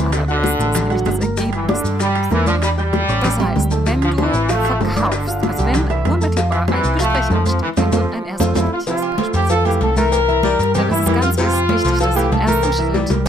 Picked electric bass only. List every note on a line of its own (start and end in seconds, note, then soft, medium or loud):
0.00 0.54 D2 medium
0.59 1.03 A1 medium
1.06 1.79 G1 medium
1.84 2.28 G2 medium
2.31 3.03 E2 medium
3.09 3.52 A1 medium
3.55 4.28 D2 medium
4.34 4.77 A1 medium
4.81 5.53 G1 medium
5.59 6.02 C2 medium
6.06 6.78 F2 medium
6.84 7.27 C2 medium
7.30 7.59 F2 medium
7.77 7.89 F2 medium
7.92 8.04 F2 medium
8.40 8.52 F2 loud
8.56 8.67 F2 medium
9.34 9.78 F2 loud
9.81 10.54 C2 medium
10.59 10.88 G2 medium
10.91 11.05 G2 medium
11.06 11.79 F2 medium
11.84 12.28 C2 medium
12.31 13.04 C2 loud
13.10 13.27 C2 medium